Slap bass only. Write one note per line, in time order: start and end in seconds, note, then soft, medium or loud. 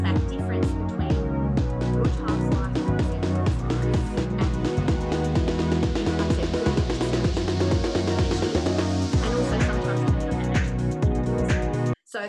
0.00 0.25 F#2 loud
0.39 0.87 F#2 medium
0.99 1.08 D#2 medium
1.10 1.57 C#2 medium
1.57 2.14 B1 loud
2.28 2.76 B1 medium
2.88 2.97 G#1 medium
2.99 3.48 F#2 medium
3.47 4.03 B1 loud
4.17 4.65 B1 medium
4.77 4.86 F#1 medium
4.88 5.35 D#2 medium
5.35 5.92 E2 loud
6.06 6.54 E2 medium
6.66 6.75 C#2 medium
6.77 7.26 B1 medium
7.24 7.81 F#2 loud
7.95 8.43 F#2 medium
8.55 8.64 D#2 medium
8.66 9.04 F#2 medium
9.13 9.42 B1 loud
9.49 9.77 B1 medium
9.84 10.03 B2 medium
10.08 10.18 B1 medium
10.31 10.88 B1 loud
11.02 11.31 B1 loud
11.38 11.66 B1 medium
11.73 11.92 B2 medium